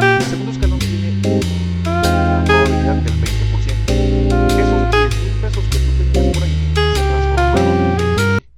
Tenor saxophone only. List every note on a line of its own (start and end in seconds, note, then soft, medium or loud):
0.02 0.19 G4 loud
1.86 2.43 F4 medium
2.49 2.65 G#4 loud
4.31 4.88 F4 medium
4.93 5.04 G#4 loud
6.77 6.98 G#4 medium
6.97 7.37 G4 medium
7.37 7.58 F4 medium
7.57 7.99 G4 medium
7.98 8.19 G#4 medium
8.18 8.39 A#4 medium